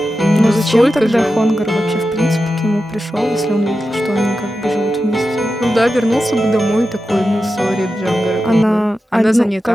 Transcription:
Already playing: C5
0.19 E3 B4
0.44 D5
0.69 C5
1.18 D3 D5
1.68 F3 A4
2.18 E3 B4
3.16 D3 G#4
3.66 C3
3.93 A4
4.16 B2 B4
4.63 D3
5.13 C3 A4
5.38 B4
5.63 B2 C5
5.87 D5
6.12 A2 C5
6.37 E5
6.60 D5
7.09 G#2 E5
7.58 B2 B4
8.06 A2 C5
8.52 E3

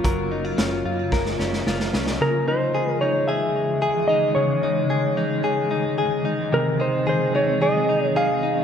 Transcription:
Already playing: C#3 F#3 A#3 C#4 F4
0.04 F#1 F#3 A#4, kick, closed hi-hat
0.32 D#4
0.45 F4
0.58 F#1 C#4, snare, closed hi-hat
0.85 F#2 F4
1.12 F#1 A#4, kick, snare
1.26 snare
1.39 F#1 C#4, snare
1.53 snare
1.66 F#1 F4, snare
1.80 snare
1.93 C2 C#4, snare
2.07 snare
2.20 C#3 D#3 E3 G#3 A#4
2.48 D#4 C5
2.75 G#4
3.01 D#4 C#5
3.28 G#4 E5
3.82 G#4
4.08 D#4 D#5
4.35 C#3 C#5
4.63 D#4
4.90 G#4
5.17 D#4
5.44 G#4
5.71 D#4
5.98 G#4
6.25 D#4
6.52 C3 F#3 G#3 C4 A#4
6.80 D#4 C5
7.07 G#4 C5
7.35 D#4 C#5
7.62 G#4 D#5
7.89 D#4
8.05 C#5
8.16 G#4 F5
8.43 D#4

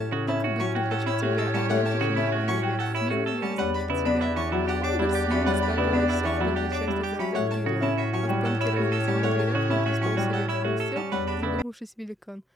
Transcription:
Already playing: A2 C#4 G4 C#5
0.12 C#3 F#4 A4
0.27 C#4 E4 E5 A5
0.44 F#4
0.60 F#3 C#4 F#5 C#6
0.75 F#4 G5
0.91 A4 F#5
1.06 E4 C#5 E6
1.22 A3 F#4 G4
1.38 A4 E6
1.54 G3 C#4 F#5 A5
1.70 A3 C#5 F#5
1.85 A5
2.01 C#3 F#4 A4
2.16 C#4 E4 E5 A5
2.32 F#4
2.48 F#3 C#4 F#5 C#6
2.63 F#4 G5
2.79 A4 F#5
2.95 E4 C#5 E6
3.10 A3 F#4 G4
3.26 A4 E6
3.42 G3 C#4 F#5 A5
3.58 E2 G3 D4 G4 B4 C#5 D5 F#5
3.74 B5
3.89 C#3 E4 B4
4.05 B3 D4 D5 B5
4.21 E4 E5
4.36 E3 C#4 E5 C#6
4.52 F#3 E4 F#5
4.68 G4 F#5
4.83 D4 C#5 D6
4.99 G3 E4 G4
5.15 G4 D6
5.31 F#3 C#4 E5 B5
5.46 G3 B4 C#5 F#5
5.62 B5
5.77 C#3 E4 B4
5.92 B3 D4 D5 B5
6.09 E4 E5
6.25 E3 C#4 E5 C#6
6.40 F#3 E4 F#5
6.56 G4 F#5
6.71 D4 C#5 D6
6.87 G3 E4 G4
7.03 G4 D6
7.19 F#3 C#4 E5 B5
7.34 A2 A3 C#4 G4 C#5 F#5
7.51 A5
7.65 C#3 F#4 A4
7.81 C#4 E4 E5 A5
7.98 F#4 E5
8.13 F#3 C#4 F#5 C#6
8.28 G3 F#4 G5
8.45 A4 F#5
8.59 E4 C#5 E6
8.76 A3 F#4 G4
8.92 A4 E6
9.07 G3 C#4 F#5 A5
9.23 A3 C#5 F#5
9.39 A5
9.54 C#3 F#4 A4
9.70 C#4 E4 E5 A5
9.86 F#4 E5
10.02 F#3 C#4 F#5 C#6
10.17 G3 F#4 G5
10.33 A4 F#5
10.49 E4 C#5 E6
10.64 A3 F#4 G4
10.80 A4 E6
10.96 G3 C#4 F#5 A5
11.12 E2 G3 D4 G4 B4 C#5 D5 F#5
11.27 D4 B5
11.42 C#3 E4 B4
11.58 B3 D4 D5 B5

